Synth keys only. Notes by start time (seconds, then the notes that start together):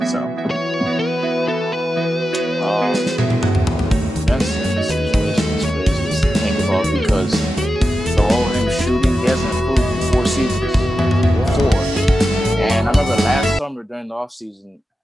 0.01 E3 B3 E4 F#4 E5
0.37 B3 E4 F#4 E5
0.86 B3 E4 F#4 F#5
1.23 B3 E4 F#4 E5
1.47 B3 E4 F#4 E5
1.96 E3 B3 E4 F#4 E5
2.32 B3 E4 F#4 C#5
2.81 B3 E4 F#4 G#4
3.18 B3 E4 F#4 E5
3.42 B3 E4 F#4 F#5
3.91 D#3 A3 D#4 F#4 C#5
4.27 A3 D#4 F#4 G#4
4.76 A3 D#4 F#4 D#5
5.13 A3 D#4 F#4 D#5
5.37 A3 D#4 F#4 G#4
5.86 D#3 A3 D#4 F#4 C#5
6.22 A3 D#4 F#4 G#4
6.71 A3 D#4 F#4 C#5
7.08 A3 D#4 F#4 C#5
7.32 A3 D#4 F#4 C5
7.39 C#5
7.81 E3 B3 E4 F#4 E5
8.17 B3 E4 F#4 E5
8.66 B3 E4 F#4 E5
9.03 B3 E4 F#4 C#5
9.27 B3 E4 F#4 E5
9.76 E3 B3 E4 F#4 D#5
10.13 B3 E4 F#4 E5
10.62 B3 E4 F#4 E5
10.98 B3 E4 F#4 E5 G#5
11.23 B3 E4 F#4 E5 F#5
11.48 E5
11.71 C#4 E4 F#4 A4 E5
12.08 C#4 E4 F#4 A4 F#5
13.42 C#4 E4 F#4 A4 E5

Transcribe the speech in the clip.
So, um, Ben Simmons situation is crazy to think mm-hmm. about because the whole him shooting, he hasn't improved in four seasons. Yeah. Four. And I remember last summer during the offseason,